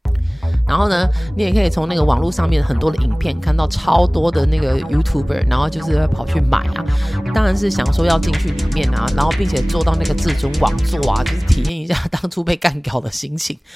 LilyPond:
<<
  \new Staff \with { instrumentName = "Analog synth pad" } { \time 4/4 \key e \dorian \tempo 4 = 123 << { b'1~ | b'1 | cis''1~ | cis''1 |
b'1~ | b'1 | } \\ { <g d' e'>1~ | <g d' e'>1~ | <g d' e'>1~ | <g d' e'>1~ |
<g d' e'>1~ | <g d' e'>1 | } >> }
  \new Staff \with { instrumentName = "Acid bass" } { \clef bass \time 4/4 \key e \dorian e,8 e16 e,16 d16 fis,16 d,16 e16 d16 e16 e,16 fis,16 d16 e,16 r16 e16 | e,8 e16 e,16 d16 fis,16 d,16 e16 d16 e16 e,16 fis,16 d16 e,16 r16 e16 | e,8 e16 e,16 d16 fis,16 d,16 e16 d16 e16 e,16 fis,16 d16 e,16 r16 e16 | e,8 e16 e,16 d16 fis,16 d,16 e16 d16 e16 g,16 b,16 e,16 e,16 r16 a,16 |
e,8 e16 e,16 d16 fis,16 d,16 e16 d16 e16 e,16 fis,16 d16 e,16 r16 e16 | e,8 e16 e,16 d16 fis,16 d,16 e16 d16 e16 e,16 fis,16 d16 e,16 r16 e16 | }
  \new Staff \with { instrumentName = "Sub bass" } { \clef bass \time 4/4 \key e \dorian r1 | r1 | r1 | r1 |
r8 e,,16 e,,8 r16 e,,8 r8 e,,8 r8 e,,8 | r8 e,,16 e,,8 r16 e,,8 r8 e,,8 r8 e,,8 | }
  \new DrumStaff \with { instrumentName = "Drums" } \drummode { \time 4/4 bd4 bd4 bd4 bd4 | bd4 bd4 bd4 bd4 | bd4 bd4 bd4 bd4 | bd4 bd4 bd4 bd4 |
<hh bd>16 hh16 hh16 hh16 <hc hh bd>16 hh16 hh16 hh16 <hh bd>16 hh16 hh16 hh16 <hc hh bd>16 hh16 hh16 hh16 | <hh bd>16 hh16 <hc hh>16 hh16 <hc hh bd>16 hh16 hh16 hh16 <hh bd>16 hh16 hh16 hh16 <hc hh bd>16 hh16 hh16 hh16 | }
>>